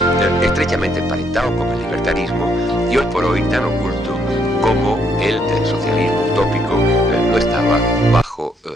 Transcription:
Already playing: double bass section F1, cello section F2, french horn section C3, bassoon F3, viola section F3 C4, violin section F4 A4 C5, clarinet A4, flute section F6
0.68 french horn section D#4, flute section D#5, violin section D#5
1.40 tuba A#1, double bass section A#1, cello section A#2, trombone section F3 D4, bassoon A#3, french horn section F4, clarinet D5, flute section F5, violin section F5
1.62 viola section D4 F4
1.83 tuba A#1, double bass section A#1, cello section A#2, french horn section G4, flute section G5, violin section G5
2.06 viola section D4 F4
2.27 tuba A#1, double bass section A#1, cello section A#2, bassoon A#3, french horn section F4, violin section A#4 F5, clarinet D5, flute section F5
2.50 viola section D4 F4
2.71 tuba A#1, double bass section A#1, cello section A#2, violin section D5
2.95 viola section D4 F4
3.15 tuba A#1, double bass section A#1, cello section A#2, bassoon G3, trombone section G3 C4, viola section C4 G4, french horn section D#4, clarinet C5, flute section D#5, violin section D#5
3.38 viola section C4 G4
3.59 tuba A#1, double bass section A#1, cello section A#2, french horn section D4, violin section D5 F5, flute section D5
3.82 french horn section A#3, viola section C4 G4, violin section A#4, flute section A#4
4.04 tuba A#1, double bass section A#1, cello section A#2, bassoon G3, french horn section C4, flute section C5, violin section C5 D#5, clarinet C5
4.27 viola section C4 G4, french horn section G4, violin section G5, flute section G5
4.50 tuba A#1, double bass section A#1, cello section A#2, violin section D5
4.72 viola section C4 G4
4.93 tuba A1, double bass section A1, cello section A2, trombone section F3 D#4, bassoon F3, french horn section A4, violin section C5 A5, clarinet D#5, flute section A5
5.16 viola section C4 F4
5.37 tuba A1, double bass section A1, cello section A2, french horn section A#4, violin section D5 A#5, flute section A#5
5.60 viola section C4 F4
5.81 tuba A1, double bass section A1, cello section A2, bassoon F3, french horn section A4, clarinet D#5, flute section A5, violin section A5
6.03 viola section C4 F4
6.25 tuba A1, double bass section A1, cello section A2, violin section C5
6.48 viola section C4 F4
6.69 tuba A#1, double bass section A#1, cello section A#2, trombone section A#2 D4, bassoon F3, viola section A#3 D4, french horn section G4, violin section A#4 G5, clarinet D5, flute section G5
6.91 viola section A#3 D4
7.13 tuba A#1, double bass section A#1, cello section A#2, bassoon F3, french horn section F4, violin section D5 F5, clarinet D5, flute section F5
7.34 viola section A#3 D4
7.55 tuba A#1, double bass section A#1, cello section A#2, bassoon F3, french horn section D4, clarinet D5, flute section D5, violin section D5 F5
7.78 viola section A#3 D4
7.99 tuba A#1, double bass section A#1, cello section A#2, bassoon F3, french horn section F4, clarinet D5, violin section D5 F5, flute section F5

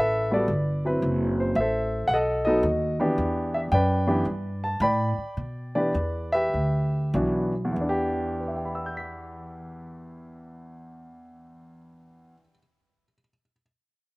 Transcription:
Already playing: upright bass A1, grand piano A4 B4 E5
0.31 grand piano G3 B3 F#4 A4 B4 D5
0.48 upright bass G1
0.85 grand piano F#3 C4 E4 B4
1.02 upright bass F#1
1.40 grand piano C5
1.55 upright bass A1, grand piano E5
1.60 grand piano A4 C5
2.08 upright bass B1, grand piano F#5
2.14 grand piano A4 D#5
2.45 grand piano F#3 B3 D#4 A4 D#5
2.49 grand piano F#4
2.63 upright bass D#2
3.00 grand piano E3 B3 D4 G4
3.18 upright bass E2
3.54 grand piano E5
3.72 upright bass F#2, grand piano B4 D5 G5
4.07 grand piano E3 B3 D4 G4
4.25 upright bass G2
4.64 grand piano A5
4.80 upright bass A2, grand piano D5 G5 B5
5.18 muted upright bass stroke
5.37 upright bass B2
5.75 grand piano E3 B3 D4 G4 B4 D5
5.95 upright bass E2
6.32 grand piano G4 B4 E5
6.54 upright bass D2
7.14 upright bass B1, grand piano E3 B3 D4 F#4
7.65 grand piano E2
7.72 grand piano E3
7.76 upright bass E2
7.81 grand piano D4
7.89 grand piano G4
8.40 grand piano B4
8.48 grand piano E5
8.56 grand piano G5
8.65 grand piano B5
8.75 grand piano E6
8.86 grand piano G6
8.97 grand piano B6

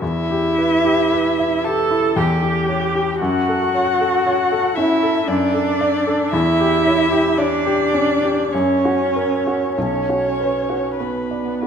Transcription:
0.02 grand piano E2, cello E4, violin E5
0.31 grand piano G4
0.58 grand piano B4
0.85 grand piano G4
1.13 grand piano B4
1.39 grand piano E5
1.64 grand piano G4, cello A4, violin A5
1.91 grand piano E4
2.16 grand piano E2, cello G4, violin G5
2.42 grand piano G4
2.69 grand piano C#5
2.95 grand piano G4
3.20 grand piano F#2, cello F#4, violin F#5
3.48 grand piano A4
3.74 grand piano C#5
4.00 grand piano A4
4.26 grand piano C#5
4.52 grand piano A4
4.76 grand piano C#4, cello E4, violin E5
5.03 grand piano A4
5.27 grand piano F#2, cello D4, violin D5
5.54 grand piano A4
5.81 grand piano D5
6.07 grand piano A4
6.32 grand piano E2, cello E4, violin E5
6.60 grand piano G4
6.87 grand piano C#5
7.11 grand piano G4
7.37 cello D4, grand piano C#5, violin D5
7.66 grand piano G4
7.94 grand piano C#4
8.23 grand piano G4
8.52 grand piano F#2, cello C#4, violin C#5
8.85 grand piano F#4
9.16 grand piano A#4
9.47 grand piano F#4
9.76 grand piano B1, cello C#4, violin C#5
10.09 grand piano F#4
10.40 grand piano B4
10.69 grand piano F#4
10.98 cello B3, violin B4, grand piano B4
11.31 grand piano D5
11.63 grand piano F#4

